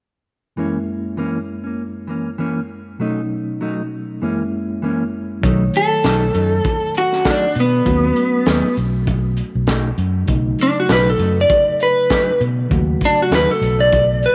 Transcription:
0.56 2.96 F#2 medium
0.56 0.77 E3 medium
0.56 2.96 G#3 soft
0.56 2.97 A#3 medium
0.56 0.78 A#3 medium
0.56 2.97 C#4 medium
0.56 0.78 C#4 medium
0.56 2.98 E4 medium
1.17 1.37 E3 medium
1.17 1.38 A#3 medium
1.17 1.39 C#4 medium
1.64 1.83 A#3 soft
1.64 1.82 C#4 soft
2.07 2.28 E3 soft
2.07 2.29 A#3 medium
2.07 2.30 C#4 medium
2.38 2.59 E3 medium
2.38 2.59 A#3 medium
2.38 2.60 C#4 medium
2.99 4.19 B2 medium
2.99 4.19 F#3 soft
2.99 3.20 F#3 medium
2.99 3.20 A3 medium
2.99 4.20 A3 medium
2.99 4.20 C#4 medium
2.99 4.20 D#4 medium
2.99 3.21 D#4 medium
3.61 3.81 F#3 medium
3.61 3.81 A3 medium
3.61 3.82 D#4 medium
4.21 5.41 F#2 medium
4.21 4.42 E3 medium
4.21 5.41 G#3 medium
4.21 5.41 A#3 medium
4.21 4.42 A#3 medium
4.21 5.42 C#4 medium
4.21 4.43 C#4 medium
4.21 5.42 E4 medium
4.82 5.02 E3 medium
4.82 5.03 A#3 medium
4.82 5.03 C#4 medium
5.41 5.68 B1 medium
5.41 7.83 D#3 medium
5.41 7.81 F#3 medium
5.41 5.63 F#3 medium
5.41 7.82 A3 medium
5.41 5.64 A3 medium
5.41 5.64 D#4 medium
5.41 7.82 C#5 medium
5.41 kick loud
5.41 closed hi-hat medium
5.74 6.93 A4 medium
5.74 closed hi-hat medium
6.04 6.29 B1 medium
6.04 6.24 F#3 medium
6.04 6.25 A3 medium
6.04 6.25 D#4 medium
6.04 snare loud
6.04 closed hi-hat medium
6.33 6.59 F#2 medium
6.33 6.54 F#3 medium
6.33 6.55 A3 medium
6.33 6.55 D#4 medium
6.33 closed hi-hat medium
6.64 kick loud
6.64 closed hi-hat medium
6.95 7.26 F#4 medium
6.95 closed hi-hat medium
7.13 snare soft
7.25 7.45 F#3 medium
7.25 7.46 A3 medium
7.25 7.46 D#4 medium
7.25 kick medium
7.25 snare loud
7.25 closed hi-hat medium
7.30 7.58 D4 medium
7.55 7.80 B2 medium
7.55 closed hi-hat medium
7.60 8.76 B3 medium
7.85 8.10 D#2 loud
7.85 10.24 F#3 medium
7.85 10.25 A3 medium
7.85 10.25 C#4 medium
7.85 10.26 F#4 medium
7.85 kick loud
7.85 closed hi-hat medium
8.16 closed hi-hat medium
8.46 8.61 D#2 medium
8.46 8.66 F#3 medium
8.46 8.67 A3 medium
8.46 8.67 D#4 medium
8.46 snare loud
8.46 closed hi-hat medium
8.65 muted fingered electric bass stroke soft
8.77 9.40 B1 medium
8.77 closed hi-hat medium
9.07 kick loud
9.07 closed hi-hat medium
9.37 closed hi-hat medium
9.55 9.90 B1 medium
9.67 9.87 F#3 medium
9.67 9.88 A3 medium
9.67 9.88 D#4 loud
9.67 kick medium
9.67 snare loud
9.67 closed hi-hat medium
9.98 10.23 F#2 medium
9.98 closed hi-hat medium
10.26 10.53 B1 medium
10.26 12.67 C#3 medium
10.26 12.66 F#3 medium
10.26 12.67 A3 medium
10.26 12.68 D#4 medium
10.26 kick loud
10.26 closed hi-hat medium
10.59 10.77 D4 medium
10.59 closed hi-hat medium
10.80 10.91 F#4 medium
10.88 11.14 B1 medium
10.88 11.09 F#3 medium
10.88 11.09 A3 medium
10.88 11.10 D#4 loud
10.88 11.07 B4 medium
10.88 snare loud
10.88 closed hi-hat medium
11.10 11.38 A4 medium
11.19 11.44 F#2 medium
11.19 11.39 F#3 medium
11.19 11.40 A3 medium
11.19 11.41 D#4 medium
11.19 closed hi-hat medium
11.41 11.81 D5 medium
11.50 kick loud
11.50 closed hi-hat medium
11.80 12.40 B4 loud
11.80 closed hi-hat medium
12.10 12.30 F#3 medium
12.10 12.31 A3 medium
12.10 12.31 D#4 medium
12.10 kick medium
12.10 snare loud
12.10 closed hi-hat medium
12.41 12.65 B2 medium
12.41 closed hi-hat medium
12.69 12.96 D#2 loud
12.69 14.34 C#3 medium
12.69 14.34 F#3 medium
12.69 14.34 A3 medium
12.69 14.34 F#4 medium
12.69 kick loud
12.69 closed hi-hat medium
13.01 kick medium
13.01 closed hi-hat medium
13.05 13.20 D4 medium
13.22 13.34 F#4 medium
13.31 13.45 D#2 medium
13.31 13.51 F#3 medium
13.31 13.52 A3 medium
13.31 13.52 D#4 medium
13.31 13.50 B4 medium
13.31 snare loud
13.31 closed hi-hat medium
13.51 13.79 A4 medium
13.61 14.25 B1 medium
13.61 closed hi-hat medium
13.78 13.97 A3 soft
13.78 13.96 D#4 soft
13.78 14.22 D5 medium
13.93 kick loud
13.93 closed hi-hat medium
14.23 14.34 B4 medium
14.23 closed hi-hat medium

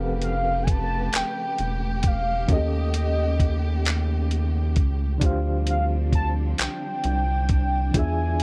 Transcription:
0.00 1.09 F1 loud
0.00 2.45 C#3 medium
0.00 2.43 F3 medium
0.00 5.18 A3 medium
0.00 2.44 C4 medium
0.00 2.45 G4 medium
0.00 5.18 G4 medium
0.00 2.46 A4 medium
0.00 2.50 A#4 medium
0.00 2.46 B4 medium
0.00 2.47 F5 medium
0.00 2.51 F#5 medium
0.22 0.65 F5 medium
0.22 closed hi-hat medium
0.63 0.72 G#5 medium
0.63 kick medium
0.68 1.17 A5 loud
0.68 closed hi-hat soft
1.13 1.23 E1 soft
1.13 2.09 G5 loud
1.13 clap loud
1.13 closed hi-hat medium
1.58 2.46 E1 medium
1.58 closed hi-hat soft
2.03 kick medium
2.03 closed hi-hat medium
2.07 2.54 F5 medium
2.46 4.79 D#2 loud
2.46 5.19 C#3 medium
2.46 5.16 D#3 medium
2.46 5.17 C#4 medium
2.46 2.56 F#4 soft
2.46 kick loud
2.46 closed hi-hat medium
2.52 5.19 A4 medium
2.52 3.87 D#5 medium
2.52 5.20 D#5 medium
2.56 5.21 G4 medium
2.94 closed hi-hat medium
3.40 kick medium
3.40 closed hi-hat soft
3.85 clap loud
3.85 closed hi-hat medium
4.31 closed hi-hat soft
4.76 5.18 C#2 medium
4.76 kick medium
4.76 closed hi-hat medium
5.18 6.54 D2 loud
5.18 7.89 D3 medium
5.18 7.91 F3 medium
5.18 7.91 G3 medium
5.18 7.91 C4 medium
5.18 7.89 D4 medium
5.18 8.42 D4 medium
5.18 7.90 F4 medium
5.18 kick loud
5.18 closed hi-hat medium
5.23 7.91 G4 medium
5.23 7.92 C5 medium
5.23 7.93 F5 medium
5.67 5.84 F5 medium
5.67 closed hi-hat medium
6.13 6.29 A5 loud
6.13 kick medium
6.13 closed hi-hat soft
6.58 6.68 C2 soft
6.58 7.99 G5 loud
6.58 clap loud
6.58 closed hi-hat medium
7.04 7.91 C2 medium
7.04 closed hi-hat soft
7.49 kick medium
7.49 closed hi-hat medium
7.91 8.42 E2 loud
7.91 8.42 D3 medium
7.91 8.42 E3 medium
7.91 8.42 G#3 medium
7.91 8.42 D4 medium
7.91 kick loud
7.91 closed hi-hat medium
7.95 8.42 F4 medium
7.95 8.42 G#4 medium
7.95 8.42 G#5 loud
7.99 8.42 E5 medium

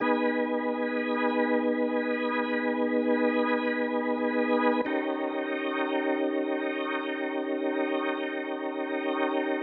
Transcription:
0.00 4.81 B3 medium
0.00 4.81 D#4 soft
0.00 4.81 G#4 soft
0.00 4.81 B4 medium
4.85 9.62 C#4 medium
4.85 9.62 D#4 medium
4.85 9.62 G4 medium
4.85 9.62 A#4 medium

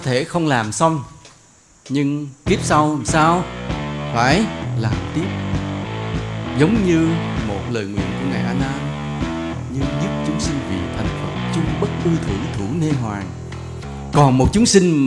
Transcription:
0.02 closed hi-hat medium
0.63 closed hi-hat medium
1.25 closed hi-hat medium
1.86 closed hi-hat medium
2.46 2.76 E1 loud
2.46 2.77 E2 medium
2.46 2.77 B2 loud
2.46 2.78 E3 loud
2.46 kick loud
2.46 snare loud
2.46 open hi-hat medium
2.77 muted picked electric bass stroke soft
2.77 muted distorted electric guitar stroke medium
3.08 3.66 B1 medium
3.08 3.69 B2 medium
3.08 3.69 F#3 medium
3.08 3.70 B3 loud
3.08 kick loud
3.08 snare loud
3.08 open hi-hat medium
3.69 4.27 D2 loud
3.69 4.30 D3 medium
3.69 4.30 A3 medium
3.69 4.31 D4 loud
3.69 kick loud
3.69 snare loud
3.69 open hi-hat medium
4.30 4.60 E2 medium
4.30 4.60 E3 loud
4.30 4.61 B3 loud
4.30 4.61 E4 loud
4.30 kick loud
4.30 snare loud
4.30 open hi-hat medium
4.60 4.90 E1 medium
4.60 4.86 E2 medium
4.60 4.86 B2 medium
4.90 5.20 E1 loud
4.90 5.22 E2 medium
4.90 5.23 B2 loud
4.90 5.24 E3 medium
4.90 kick loud
4.90 snare loud
4.90 open hi-hat medium
5.21 5.79 G1 loud
5.21 5.83 G2 loud
5.21 5.83 D3 medium
5.21 5.84 G3 loud
5.53 kick loud
5.53 snare loud
5.53 open hi-hat medium
5.82 6.40 A1 medium
5.82 6.44 A2 medium
5.82 6.45 E3 medium
5.82 6.45 A3 medium
6.14 kick loud
6.14 snare loud
6.14 open hi-hat medium
6.45 7.02 E1 loud
6.45 7.05 E2 loud
6.45 7.04 B2 medium
6.45 7.04 E3 loud
6.75 kick loud
6.75 snare loud
6.75 open hi-hat medium
7.05 7.34 A1 medium
7.05 7.35 A2 medium
7.05 7.36 E3 medium
7.05 7.37 A3 loud
7.35 7.65 E1 loud
7.35 7.66 E2 loud
7.35 7.66 B2 loud
7.35 7.67 E3 loud
7.35 kick loud
7.35 snare loud
7.35 open hi-hat medium
7.67 muted distorted electric guitar stroke medium
7.67 muted picked electric bass stroke soft
7.97 8.56 B1 loud
7.97 8.58 B2 medium
7.97 8.58 F#3 loud
7.97 8.59 B3 loud
7.97 kick loud
7.97 snare loud
7.97 open hi-hat medium
8.59 9.17 D2 loud
8.59 9.20 D3 loud
8.59 9.20 A3 loud
8.59 9.21 D4 loud
8.59 kick medium
8.59 snare loud
8.59 open hi-hat medium
9.20 9.49 E2 loud
9.20 9.51 E3 medium
9.20 9.51 B3 loud
9.20 9.51 E4 loud
9.20 kick loud
9.20 snare loud
9.20 open hi-hat medium
9.51 9.80 E1 medium
9.51 9.76 E2 medium
9.51 9.76 B2 medium
9.80 10.39 D2 loud
9.80 10.42 D3 medium
9.80 10.43 A3 loud
9.80 10.43 D4 loud
9.80 kick loud
9.80 snare loud
9.80 open hi-hat medium
10.42 11.01 E1 loud
10.42 11.04 E2 medium
10.42 11.04 B2 medium
10.42 11.04 E3 loud
10.42 kick loud
10.42 snare loud
10.42 open hi-hat medium
11.05 11.34 G1 loud
11.05 11.35 G2 loud
11.05 11.35 D3 loud
11.05 11.35 G3 loud
11.05 kick loud
11.05 snare medium
11.05 open hi-hat soft
11.35 11.65 B1 loud
11.35 11.65 B2 medium
11.35 11.66 F#3 loud
11.35 11.66 B3 loud
11.66 12.24 E1 loud
11.66 12.26 E2 loud
11.66 12.27 B2 loud
11.66 12.28 E3 loud
11.66 kick loud
11.66 snare medium
11.84 snare medium
11.99 snare medium
12.13 snare medium
12.27 12.55 E1 medium
12.27 12.53 E2 medium
12.27 12.53 B2 medium
12.27 12.53 E3 loud
12.27 kick loud
12.27 crash loud
12.58 12.87 G#1 medium
12.58 ride medium
12.90 13.18 E1 loud
12.90 snare loud
12.90 ride loud
13.20 13.48 E1 medium
13.20 ride medium
13.51 13.79 E1 loud
13.51 ride medium
13.82 14.10 C#2 medium
13.82 ride medium
14.13 14.41 B1 medium
14.13 snare loud
14.13 ride loud
14.44 14.71 E1 medium
14.44 ride medium

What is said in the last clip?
thể không làm xong, nhưng kiếp sau làm sao? Phải làm tiếp. Giống như một lời nguyện của ngài a nan như nhất chúng sinh vị thành phật chung bất ư thử thủ nê hoàng còn một chúng sinh